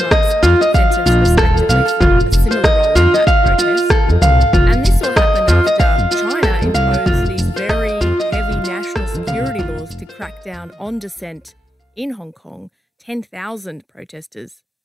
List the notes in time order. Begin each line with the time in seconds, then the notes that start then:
0.00 C5
0.11 D#5, kick, cross-stick, shaker
0.30 shaker
0.43 F2 F4, shaker
0.61 D#5, shaker
0.74 F5, kick, shaker
0.94 shaker
1.06 A#1 F4, shaker
1.25 D#1, shaker
1.37 A4, kick, cross-stick, shaker
1.57 shaker
1.69 C2 F5, shaker
1.88 shaker
2.00 F1 F4, kick, mid tom, shaker
2.20 shaker
2.32 F1, shaker
2.51 C5, shaker
2.64 D#5, kick, cross-stick, shaker
2.83 shaker
2.95 F2 F4, shaker
3.14 D#5, shaker
3.27 F5, kick, shaker
3.46 F1, shaker
3.58 F4, shaker
3.77 shaker
3.90 A4, kick, cross-stick, shaker
4.09 F2, shaker
4.21 C2 F5, mid tom, shaker
4.41 shaker
4.53 F1 F4, kick, mid tom, shaker
4.73 shaker
4.85 F1, shaker
5.03 C5, shaker
5.16 D#5, kick, cross-stick, shaker
5.36 shaker
5.48 F2 F4, shaker
5.66 D#5, shaker
5.80 F5, kick, shaker
5.98 F1, shaker
6.11 F4, shaker
6.30 shaker
6.43 A4, kick, cross-stick, shaker
6.61 F2, shaker
6.74 C2 F5, shaker
6.94 shaker
7.06 F1 F4, kick, mid tom, shaker
7.25 shaker
7.38 F1, shaker
7.56 C5, shaker
7.69 D#5, kick, cross-stick, shaker
7.89 shaker
8.01 F2 F4, shaker
8.20 D#5, shaker
8.32 F5, kick, shaker
8.51 F1, shaker
8.64 F4, shaker
8.83 shaker
8.96 A4, kick, cross-stick, shaker
9.14 F2, shaker
9.27 C2 F5, mid tom, shaker
9.46 shaker
9.59 F1 F4, kick, mid tom, shaker
9.78 shaker
9.90 F1, shaker
10.09 C5, shaker
10.22 D#5, kick, cross-stick, shaker
10.41 shaker
10.53 F2 F4, shaker
10.72 D#5, mid tom, shaker
10.85 D#1 F5, kick, shaker
11.04 shaker
11.16 C2 F4, shaker
11.35 C2, shaker
11.48 A4, kick, cross-stick, shaker
11.67 shaker
11.79 F5, shaker
11.98 shaker